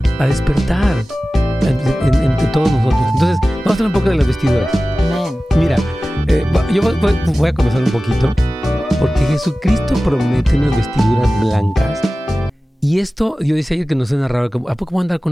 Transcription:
0.04 fingered electric bass A1, tonewheel organ C4 E4 G4 B4, kick, closed hi-hat
0.30 fingered electric bass A1, clean electric guitar E3 A3 C4 G4, closed hi-hat
0.57 fingered electric bass C2, snare, closed hi-hat
0.83 clean electric guitar E3 A3 C4 G4, kick, open hi-hat
1.09 clean electric guitar D5, closed hi-hat
1.23 muted fingered electric bass stroke
1.34 fingered electric bass A1, clean electric guitar E3 A3 C4 G4, tonewheel organ C4 E4 G4 C5, kick, closed hi-hat
1.61 snare, closed hi-hat
1.86 clean electric guitar E3 A3 C4 G4 D5, muted fingered electric bass stroke, closed hi-hat
2.01 fingered electric bass G1, clean electric guitar E5
2.13 tonewheel organ C4 E4 G4 B4, kick, closed hi-hat
2.27 fingered electric bass A1
2.38 clean electric guitar E3 A3 C4 G4, closed hi-hat
2.54 clean electric guitar G5
2.65 fingered electric bass A1, clean electric guitar G5, snare, closed hi-hat
2.79 fingered electric bass A2
2.91 clean electric guitar E3 A3 C4 G4 A5, kick, open hi-hat
3.04 fingered electric bass A2
3.17 fingered electric bass F#2, closed hi-hat
3.42 clean electric guitar E3 A3 C4 G4, tonewheel organ C4 E4 G4 B4, kick, closed hi-hat
3.69 snare, closed hi-hat
3.94 fingered electric bass B1, clean electric guitar E3 A3 C4 G4, closed hi-hat
4.20 fingered electric bass E1, tonewheel organ D4 F#4 G4 B4, kick, closed hi-hat
4.47 fingered electric bass E1, clean electric guitar E3 B3 D4 G4 D5, closed hi-hat
4.61 clean electric guitar E5
4.73 fingered electric bass G1, snare, closed hi-hat
4.98 clean electric guitar E3 B3 D4 G4 D5, kick, open hi-hat
5.13 clean electric guitar D5
5.25 clean electric guitar B4, closed hi-hat
5.40 muted fingered electric bass stroke
5.50 fingered electric bass E1, clean electric guitar E3 B3 D4 G4 D5, tonewheel organ D4 F#4 G4 A4, kick, closed hi-hat
5.77 clean electric guitar B4, snare, closed hi-hat
6.03 clean electric guitar E3 B3 D4 G4, muted fingered electric bass stroke, closed hi-hat
6.17 fingered electric bass D2
6.29 tonewheel organ D4 F#4 G4 D5, kick, closed hi-hat
6.43 fingered electric bass E1
6.55 clean electric guitar E3 B3 D4 G4, kick, closed hi-hat
6.82 fingered electric bass E1, snare, closed hi-hat
6.95 fingered electric bass E2
7.07 clean electric guitar E3 B3 D4 G4, kick, closed hi-hat
7.22 fingered electric bass E2
7.34 fingered electric bass D2, closed hi-hat
7.59 clean electric guitar E3 B3 D4 G4, tonewheel organ D4 F#4 G4 A4, kick, closed hi-hat
7.74 snare
7.86 snare, closed hi-hat
8.11 fingered electric bass B1, clean electric guitar E3 B3 D4 G4, closed hi-hat
8.37 fingered electric bass B1, tonewheel organ B3 D#4 F#4 A4, kick, closed hi-hat
8.63 fingered electric bass B1, clean electric guitar D#3 A3 D4 F#4 D5, closed hi-hat
8.79 clean electric guitar D#5
8.90 fingered electric bass D#2, snare, closed hi-hat
9.15 clean electric guitar D#3 A3 D4 F#4 D5, kick, open hi-hat
9.32 clean electric guitar D5
9.42 clean electric guitar B4, closed hi-hat
9.56 muted fingered electric bass stroke
9.67 fingered electric bass B1, clean electric guitar D#3 A3 D4 F#4 D5, tonewheel organ D4 D#4 F#4 A4, kick, closed hi-hat
9.94 clean electric guitar B4, snare, closed hi-hat
10.20 clean electric guitar D#3 A3 D4 F#4, muted fingered electric bass stroke, closed hi-hat
10.34 fingered electric bass A1
10.45 fingered electric bass A1, tonewheel organ C4 E4 G4 B4, kick, closed hi-hat
10.60 fingered electric bass A1
10.72 clean electric guitar E3 A3 C4 G4 G5, closed hi-hat
10.98 fingered electric bass A1, clean electric guitar A5, snare, closed hi-hat
11.12 fingered electric bass A2
11.24 clean electric guitar E3 A3 C4 G4, kick, open hi-hat
11.38 fingered electric bass A2
11.51 fingered electric bass F#2, closed hi-hat
11.76 clean electric guitar E3 A3 C4 G4 E5, tonewheel organ C4 E4 G4 D5, kick, closed hi-hat
12.03 snare, closed hi-hat
12.28 fingered electric bass F#1, clean electric guitar E3 A3 C4 G4, closed hi-hat

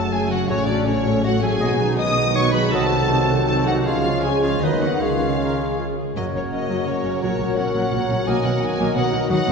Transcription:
Already playing: double bass section F#1, cello section F#2, harp F#2 C#3 C#4 F#4 C#5, trombone section C#3 A3, viola section C#4 F#4, french horn section C#4 F#4, clarinet A4, violin section A5, flute A5
0.11 viola section A3 A4, harp A3, clarinet G#4, violin section G#5, flute G#5
0.30 harp C#3, viola section C#4 F#4, clarinet F#4, flute F#5, violin section F#5
0.49 double bass section A1, cello section A2, harp A2, bassoon F#3, viola section A3 F#4, clarinet C#4, flute C#5, violin section C#5, oboe C#5
0.68 harp F#3, viola section C#4 A4, clarinet D4, violin section D5, flute D5
0.86 viola section A3 F#4, clarinet C#4, harp C#4, flute C#5, violin section C#5
1.05 viola section C#4 A4, harp F#4
1.24 harp A3, viola section A3 F#4, clarinet F#4, violin section F#5, flute F#5
1.42 harp F#3, viola section C#4 A4, clarinet G#4, violin section G#5, flute G#5
1.60 double bass section B1, cello section B2, harp B2, trombone section D#3 G#3, bassoon F#3, viola section B3 F#4, french horn section B3 F#4, oboe D#5
1.80 harp F#3, viola section D#4 G#4
1.98 viola section B3 F#4, harp D#4, clarinet D#5, violin section D#6, flute D#6
2.17 viola section D#4 G#4, harp F#4
2.35 harp G#3, viola section B3 F#4, clarinet C#5, flute C#6, violin section C#6
2.53 harp F#3, viola section D#4 G#4, clarinet B4, violin section B5, flute B5
2.72 double bass section C2, harp C3, cello section C3, bassoon F#3, trombone section F#3, french horn section C4, viola section C4 F#4, clarinet A4, oboe D#5, violin section A5, flute A5
2.92 harp A3, viola section D#4 A4
3.11 viola section C4 F#4, harp D#4
3.30 viola section D#4 A4, harp F#4
3.48 harp C4, viola section C4 F#4, clarinet A4, violin section A5, flute A5
3.67 harp A3, viola section D#4 A4, clarinet F#4, violin section F#5, flute F#5
3.85 double bass section C#2, harp C#3, cello section C#3, trombone section C#3 F3, bassoon G#3, french horn section C#4 G#4, clarinet F4, viola section F4 G#4, oboe C#5, flute F5, violin section F5
4.05 harp G#3, viola section C#4 F4
4.24 bassoon G#3, viola section F4 G#4, clarinet G#4, harp G#4, oboe C#5, flute G#5, violin section G#5
4.42 viola section C#4 F4, harp C#4, clarinet F4, flute F5, violin section F5
4.62 double bass section D#2, harp D#3, cello section D#3, trombone section D#3 F#3, bassoon F#3, french horn section B3 B4, viola section D#4 B4, clarinet D#4, oboe B4, violin section D#5, flute D#5
4.80 viola section B3 D#5, harp B3 B4, clarinet F#4, flute F#5, violin section F#5
5.00 double bass section C#2, cello section C#3, harp C#3, trombone section C#3 G#3, bassoon G#3, french horn section C#4 G#4, viola section F4 G#4, clarinet F4, oboe C#5, flute F5, violin section F5
5.20 harp G#3, viola section C#4 F4
5.40 harp G#4, viola section A#4
5.59 harp C#4, viola section G#4
5.78 harp G#3, viola section F4
5.97 harp C#4, viola section G#4
6.16 double bass section F#1, cello section F#2, harp F#2, trombone section C#3 A#3, viola section F#3, bassoon F#3, french horn section C#4 F#4, violin section F#4 A#4 D#5, clarinet A#4, oboe C#5, flute D#5
6.34 double bass section F#1, cello section F#2, viola section F#3 A#3, harp A#3, flute C#5, violin section C#5
6.52 double bass section F#1, cello section F#2, viola section F#3 C#4, harp F#4, flute D#5, violin section D#5
6.69 double bass section F#1, cello section F#2, viola section F#3, harp C#5
6.86 double bass section F#1, cello section F#2, viola section F#3 A#3, bassoon F#3, harp F#4, clarinet A#4, oboe C#5, flute C#5, violin section C#5
7.04 double bass section F#1, cello section F#2, viola section F#3 C#4, harp C#4
7.21 double bass section A#1, harp A#2, cello section A#2, viola section F#3, trombone section F#3, bassoon F#3, clarinet A#4, oboe C#5, flute C#5, violin section C#5
7.39 double bass section A#1, cello section A#2, viola section F#3 A#3, harp A#3
7.57 double bass section A#1, cello section A#2, bassoon F#3, viola section F#3 C#4, harp F#4, clarinet A#4, oboe C#5, flute F#5, violin section F#5
7.74 double bass section A#1, cello section A#2, viola section F#3, harp C#5
7.92 double bass section A#1, cello section A#2, viola section F#3 A#3, harp F#4
8.09 double bass section A#1, cello section A#2, viola section F#3 C#4, harp C#4
8.26 double bass section B1, cello section B2, harp B2, trombone section D#3, viola section F#3 A#3, bassoon F#3, french horn section A#3 F#4, violin section F#4 A#4 G#5, clarinet A#4, oboe D#5, flute G#5
8.43 double bass section B1, cello section B2, viola section F#3 B3, harp A#3, flute F#5, violin section F#5
8.60 double bass section B1, cello section B2, viola section F#3 D#4, harp F#4, flute G#5, violin section G#5
8.78 double bass section B1, cello section B2, viola section F#3 A#3, harp D#5
8.93 double bass section B1, cello section B2, viola section F#3 B3, bassoon F#3, harp F#4, clarinet A#4, flute F#5, violin section F#5
8.97 oboe D#5
9.12 double bass section B1, cello section B2, viola section F#3 D#4, harp D#4
9.28 double bass section D#2, cello section D#3, harp D#3, viola section F#3, bassoon F#3, trombone section F#3, french horn section B3, clarinet F#4, violin section B4 F#5, oboe D#5, flute F#5
9.46 double bass section D#2, cello section D#3, viola section F#3 B3, harp D#4

